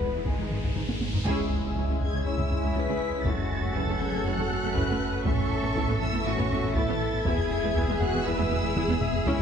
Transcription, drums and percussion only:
0.01 taiko medium
0.26 taiko medium
0.38 taiko mid soft
0.50 taiko mid medium
0.63 taiko medium
0.76 taiko low-mid loud
0.89 taiko high loud
1.01 taiko high loud
1.14 taiko low loud
1.26 taiko loud
1.39 taiko low medium
1.51 taiko low medium
1.76 taiko medium
2.01 taiko low medium
2.39 taiko low medium
2.51 taiko low medium
2.75 taiko medium
3.26 taiko loud
3.38 taiko low medium
3.51 taiko low medium
3.75 taiko medium
4.01 taiko low medium
4.38 taiko low medium
4.50 taiko low medium
4.75 taiko medium
5.26 taiko loud
5.39 taiko low medium
5.51 taiko low medium
5.76 taiko medium
6.01 taiko low medium
6.14 taiko rim soft
6.38 taiko low medium
6.51 taiko low medium
6.75 taiko medium
7.26 taiko loud
7.38 taiko low medium
7.51 taiko low medium
7.76 taiko medium
8.01 taiko low medium
8.39 taiko low medium
8.52 taiko low medium
8.76 taiko mid loud
8.88 taiko high loud
9.01 taiko low-mid loud
9.13 taiko low loud
9.26 taiko loud

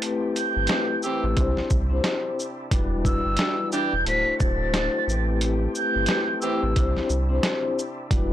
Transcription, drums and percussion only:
0.02 closed hi-hat loud
0.36 closed hi-hat medium
0.36 shaker medium
0.67 snare loud
0.67 closed hi-hat medium
1.03 shaker medium
1.37 kick medium
1.37 closed hi-hat medium
1.57 snare soft
1.70 kick loud
1.70 shaker medium
2.04 snare loud
2.04 closed hi-hat medium
2.39 shaker medium
2.71 kick loud
2.71 closed hi-hat loud
3.05 kick medium
3.05 shaker medium
3.37 snare loud
3.37 closed hi-hat medium
3.72 shaker medium
4.06 closed hi-hat medium
4.40 kick loud
4.40 shaker medium
4.74 snare loud
4.74 closed hi-hat medium
5.09 shaker medium
5.41 closed hi-hat loud
5.75 shaker medium
6.06 snare loud
6.06 closed hi-hat medium
6.42 shaker medium
6.76 kick medium
6.76 closed hi-hat medium
6.97 snare soft
7.10 shaker medium
7.43 snare loud
7.43 closed hi-hat medium
7.79 shaker medium
8.11 kick loud
8.11 closed hi-hat loud

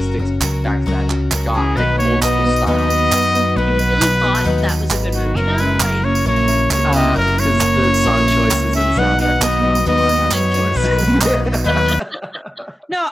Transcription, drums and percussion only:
0.41 clap medium
0.41 tambourine loud
1.10 clap medium
1.32 clap loud
1.32 tambourine loud
2.00 tambourine medium
2.22 clap medium
2.22 tambourine loud
2.33 tambourine soft
2.56 tambourine medium
2.67 tambourine soft
2.79 tambourine soft
2.90 tambourine medium
3.12 clap medium
3.12 tambourine loud
3.24 tambourine soft
3.35 tambourine medium
3.79 tambourine medium
4.02 clap loud
4.02 tambourine loud
4.13 tambourine soft
4.35 tambourine medium
4.46 tambourine soft
4.58 tambourine soft
4.69 tambourine medium
4.91 clap loud
4.91 tambourine medium
5.02 tambourine soft
5.12 tambourine medium
5.58 tambourine medium
5.80 clap loud
5.80 tambourine loud
6.15 tambourine medium
6.26 tambourine soft
6.36 tambourine soft
6.48 tambourine medium
6.70 clap medium
6.70 tambourine loud
6.81 tambourine soft
6.93 tambourine medium
7.16 tambourine soft
7.27 tambourine soft
7.38 tambourine medium
7.61 clap medium
7.61 tambourine loud
7.84 tambourine soft
7.94 tambourine medium
8.17 tambourine soft
8.28 tambourine medium
8.39 tambourine soft
8.50 clap loud
8.50 tambourine medium
8.73 tambourine medium
9.19 tambourine medium
9.41 clap loud
9.41 tambourine loud
9.52 tambourine soft
9.75 tambourine medium
9.87 tambourine soft
9.98 tambourine soft
10.09 tambourine medium
10.31 clap loud
10.31 tambourine loud
10.43 tambourine soft
10.54 tambourine medium
10.98 tambourine medium
11.21 clap loud
11.21 tambourine loud
11.54 tambourine medium
11.66 tambourine soft
11.77 tambourine soft
11.88 tambourine medium

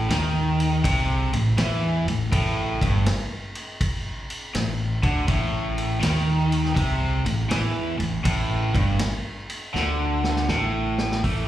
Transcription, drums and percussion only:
0.10 snare loud
0.10 ride medium
0.60 ride medium
0.84 kick loud
0.84 ride medium
1.33 ride medium
1.58 snare loud
1.58 ride medium
2.08 ride medium
2.32 kick loud
2.32 ride loud
2.82 kick loud
2.82 ride medium
3.06 snare loud
3.06 ride medium
3.55 ride medium
3.81 kick loud
3.81 ride medium
4.30 ride medium
4.55 snare loud
4.55 ride medium
5.03 kick loud
5.03 ride medium
5.28 kick loud
5.28 ride medium
5.78 ride medium
6.03 snare loud
6.03 ride loud
6.52 ride medium
6.65 snare soft
6.77 kick loud
6.77 ride medium
7.26 ride medium
7.51 snare loud
7.51 ride medium
8.00 ride medium
8.25 kick loud
8.25 ride loud
8.75 kick loud
8.75 ride medium
8.99 snare loud
8.99 ride loud
9.50 ride medium
9.75 snare medium
10.24 snare medium
10.36 snare medium
10.48 snare medium
10.98 snare medium
11.12 snare medium
11.24 kick loud
11.24 open hi-hat medium

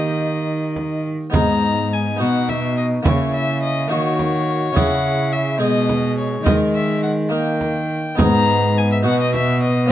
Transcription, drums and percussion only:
0.76 frame drum soft
1.34 frame drum medium
2.49 frame drum soft
3.05 frame drum medium
4.19 frame drum soft
4.77 frame drum medium
5.89 frame drum medium
6.46 frame drum medium
7.61 frame drum soft
8.19 frame drum medium
9.34 frame drum soft

